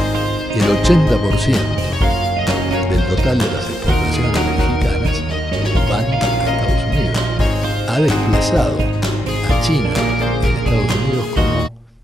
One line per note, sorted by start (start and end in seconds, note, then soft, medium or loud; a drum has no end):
0.00 0.34 G#1 loud
0.00 0.57 G#2 medium
0.00 1.99 C3 medium
0.00 0.57 D#3 medium
0.00 1.99 G#3 medium
0.00 0.47 C4 medium
0.00 0.47 D#4 medium
0.00 1.99 D#4 medium
0.00 0.47 G#4 medium
0.00 0.14 C5 medium
0.00 0.50 D#5 medium
0.14 0.36 F4 loud
0.14 0.62 C5 loud
0.14 hi-hat pedal medium
0.14 open hi-hat medium
0.37 hi-hat pedal medium
0.37 open hi-hat medium
0.50 0.61 D#4 medium
0.61 1.27 G#1 loud
0.61 0.77 C4 medium
0.61 0.83 C4 medium
0.61 0.78 D#4 medium
0.61 0.78 G#4 medium
0.61 0.78 D#5 medium
0.61 1.55 D#5 loud
0.61 snare loud
0.61 clap medium
0.61 hi-hat pedal medium
0.61 open hi-hat medium
0.84 1.50 C4 medium
0.84 0.95 C4 medium
0.84 1.50 D#4 medium
0.84 1.50 G#4 medium
0.84 1.50 C5 medium
0.84 kick loud
0.84 hi-hat pedal medium
0.84 open hi-hat medium
1.07 kick medium
1.07 hi-hat pedal medium
1.07 open hi-hat medium
1.30 1.74 G#1 loud
1.30 1.42 D#4 medium
1.30 kick medium
1.30 hi-hat pedal medium
1.30 open hi-hat medium
1.42 snare soft
1.54 1.91 D#5 medium
1.54 snare loud
1.54 clap medium
1.54 hi-hat pedal medium
1.54 open hi-hat medium
1.77 1.99 F1 medium
1.77 1.89 C4 medium
1.77 hi-hat pedal medium
1.77 open hi-hat medium
1.93 2.03 C#5 loud
2.00 2.44 F#1 loud
2.00 2.67 C#3 medium
2.00 3.86 F#3 medium
2.00 7.35 A#3 medium
2.00 2.34 C#4 medium
2.00 2.23 F4 loud
2.00 2.34 F#4 medium
2.00 5.72 A#4 medium
2.00 2.34 A#4 medium
2.00 2.34 F5 medium
2.00 2.38 F5 loud
2.00 kick loud
2.00 hi-hat pedal medium
2.00 open hi-hat medium
2.24 hi-hat pedal medium
2.24 open hi-hat medium
2.37 2.47 D#4 medium
2.37 2.73 D#5 loud
2.47 3.14 F#1 loud
2.47 2.70 C#4 medium
2.47 2.64 C#4 medium
2.47 2.64 F#4 medium
2.47 2.64 A#4 medium
2.47 2.64 F5 medium
2.47 snare loud
2.47 clap medium
2.47 hi-hat pedal medium
2.47 open hi-hat medium
2.71 2.82 C#4 medium
2.71 3.37 C#4 medium
2.71 3.37 F#4 medium
2.71 3.37 A#4 medium
2.71 2.80 C#5 loud
2.71 3.38 F5 medium
2.71 hi-hat pedal medium
2.71 open hi-hat medium
2.94 kick medium
2.94 hi-hat pedal medium
2.94 open hi-hat medium
2.98 3.93 C5 loud
3.17 3.61 F#1 medium
3.17 3.29 D#4 medium
3.17 kick medium
3.17 hi-hat pedal medium
3.17 open hi-hat medium
3.30 snare soft
3.41 3.74 F4 medium
3.41 snare loud
3.41 clap medium
3.41 hi-hat pedal medium
3.41 open hi-hat medium
3.64 hi-hat pedal medium
3.64 open hi-hat medium
3.88 4.32 D#2 loud
3.88 4.55 A#2 medium
3.88 5.74 D#3 medium
3.88 4.21 D#4 medium
3.88 4.10 F4 loud
3.88 4.21 F#4 medium
3.88 4.22 A#4 medium
3.88 4.11 A#4 loud
3.88 4.22 F#5 medium
3.88 kick loud
3.88 hi-hat pedal medium
3.88 open hi-hat medium
4.12 4.37 G#4 medium
4.12 hi-hat pedal medium
4.12 open hi-hat medium
4.24 4.35 D#4 medium
4.35 5.01 D#2 loud
4.35 4.57 C#4 medium
4.35 4.52 D#4 medium
4.35 4.52 F#4 medium
4.35 4.52 A#4 medium
4.35 5.09 A#4 medium
4.35 4.52 F#5 medium
4.35 snare loud
4.35 clap medium
4.35 hi-hat pedal medium
4.35 open hi-hat medium
4.58 4.69 C#4 medium
4.58 5.24 D#4 medium
4.58 5.24 F#4 medium
4.58 5.24 A#4 medium
4.58 5.25 F#5 medium
4.58 kick medium
4.58 hi-hat pedal medium
4.58 open hi-hat medium
4.81 kick medium
4.81 hi-hat pedal medium
4.81 open hi-hat medium
5.04 5.53 D#2 medium
5.04 5.17 D#4 medium
5.04 5.30 C#5 medium
5.04 kick medium
5.04 hi-hat pedal medium
5.04 open hi-hat medium
5.17 snare soft
5.29 5.65 D#5 medium
5.29 snare medium
5.51 5.73 G#1 loud
5.51 5.63 C#4 medium
5.51 snare medium
5.64 6.13 C#5 medium
5.64 snare loud
5.75 6.19 A#1 loud
5.75 7.38 C#3 medium
5.75 6.08 C#4 medium
5.75 6.08 F4 medium
5.75 7.38 F4 medium
5.75 5.98 F4 loud
5.75 6.09 A#4 medium
5.75 6.09 F5 medium
5.75 kick loud
5.75 hi-hat pedal medium
5.75 open hi-hat medium
5.98 hi-hat pedal medium
5.98 open hi-hat medium
6.12 6.22 D#4 medium
6.12 6.47 F5 medium
6.22 6.89 A#1 loud
6.22 6.39 C#4 medium
6.22 6.45 C#4 medium
6.22 6.39 F4 medium
6.22 6.39 A#4 medium
6.22 6.39 F5 medium
6.22 snare loud
6.22 clap medium
6.22 hi-hat pedal medium
6.22 open hi-hat medium
6.45 6.57 C#4 medium
6.45 7.12 C#4 medium
6.45 7.12 F4 medium
6.45 7.12 A#4 medium
6.45 7.36 D#5 loud
6.45 7.12 F5 medium
6.45 hi-hat pedal medium
6.45 open hi-hat medium
6.68 kick medium
6.68 hi-hat pedal medium
6.68 open hi-hat medium
6.92 7.36 A#1 loud
6.92 7.04 D#4 medium
6.92 kick medium
6.92 hi-hat pedal medium
6.92 open hi-hat medium
7.04 snare soft
7.15 7.50 F4 medium
7.15 snare loud
7.15 clap medium
7.15 hi-hat pedal medium
7.15 open hi-hat medium
7.38 7.83 G#1 medium
7.38 9.47 C3 medium
7.38 9.47 G#3 medium
7.38 7.95 C4 medium
7.38 9.47 D#4 medium
7.38 7.95 D#4 medium
7.38 7.95 G#4 medium
7.38 7.64 C#5 medium
7.38 7.96 D#5 medium
7.38 kick loud
7.38 hi-hat pedal medium
7.38 open hi-hat medium
7.63 7.86 F4 loud
7.63 8.07 C5 medium
7.63 hi-hat pedal medium
7.63 open hi-hat medium
7.86 hi-hat pedal medium
7.86 open hi-hat medium
7.98 8.09 D#4 medium
8.09 8.76 G#1 loud
8.09 8.26 C4 medium
8.09 8.32 C4 medium
8.09 8.26 D#4 medium
8.09 8.26 G#4 medium
8.09 8.26 F#5 medium
8.09 snare loud
8.09 clap medium
8.09 hi-hat pedal medium
8.09 open hi-hat medium
8.32 8.99 C4 medium
8.32 8.44 C4 medium
8.32 8.99 D#4 medium
8.32 8.99 G#4 medium
8.32 8.99 D#5 loud
8.32 kick loud
8.32 hi-hat pedal medium
8.32 open hi-hat medium
8.56 kick medium
8.56 hi-hat pedal medium
8.56 open hi-hat loud
8.79 9.23 G#1 loud
8.79 8.91 D#4 medium
8.79 kick medium
8.79 hi-hat pedal medium
8.79 open hi-hat medium
8.91 snare soft
9.03 snare loud
9.03 clap medium
9.03 hi-hat pedal medium
9.03 open hi-hat medium
9.26 9.48 G#1 loud
9.26 9.38 C4 medium
9.26 9.51 G#4 medium
9.26 hi-hat pedal medium
9.26 open hi-hat medium
9.49 9.93 A#1 loud
9.49 11.35 D3 medium
9.49 11.69 A#3 medium
9.49 9.83 A#3 medium
9.49 9.72 F4 loud
9.49 9.83 F4 medium
9.49 9.83 G#4 medium
9.49 11.35 G#4 medium
9.49 9.97 A#4 loud
9.49 9.83 D5 medium
9.49 kick loud
9.49 hi-hat pedal medium
9.49 open hi-hat medium
9.72 hi-hat pedal medium
9.72 open hi-hat medium
9.85 9.96 D4 medium
9.96 10.63 A#1 loud
9.96 10.13 A#3 medium
9.96 10.19 A#3 medium
9.96 10.13 F4 medium
9.96 10.13 G#4 medium
9.96 10.09 A#4 loud
9.96 10.13 D5 medium
9.96 snare loud
9.96 clap medium
9.96 hi-hat pedal medium
9.96 open hi-hat medium
10.10 10.21 A#4 loud
10.19 10.86 A#3 medium
10.19 10.31 A#3 medium
10.19 10.86 F4 medium
10.19 10.86 G#4 medium
10.19 10.45 C5 loud
10.19 10.86 D5 medium
10.19 hi-hat pedal medium
10.19 open hi-hat medium
10.42 10.65 A#4 loud
10.42 kick medium
10.42 hi-hat pedal medium
10.42 open hi-hat loud
10.66 11.10 A#1 medium
10.66 10.78 D4 medium
10.66 11.36 G#4 loud
10.66 kick medium
10.66 hi-hat pedal medium
10.66 open hi-hat medium
10.78 snare soft
10.89 11.23 F4 medium
10.89 snare loud
10.89 clap medium
10.89 hi-hat pedal medium
10.89 open hi-hat medium
11.13 hi-hat pedal medium
11.13 open hi-hat medium
11.36 11.69 D#2 loud
11.36 11.69 A#2 medium
11.36 11.69 D#3 medium
11.36 11.69 A#3 medium
11.36 11.69 D#4 medium
11.36 11.59 F4 loud
11.36 11.69 F#4 medium
11.36 11.69 D#5 medium
11.36 kick loud
11.36 hi-hat pedal medium
11.36 open hi-hat medium
11.59 hi-hat pedal medium
11.59 open hi-hat medium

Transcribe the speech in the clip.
el 80% del total de las exportaciones mexicanas van a Estados Unidos. Ha desplazado a China en Estados Unidos como